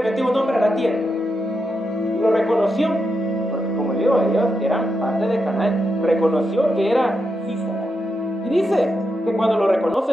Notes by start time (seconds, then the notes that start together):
Already playing: G3 A3 E4 A4 B4 C#5 E5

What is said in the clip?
metió un hombre a la tienda. Y lo reconoció porque como leo, ellos eran parte de Canaán, reconoció que era Císara. Y dice que cuando lo reconoce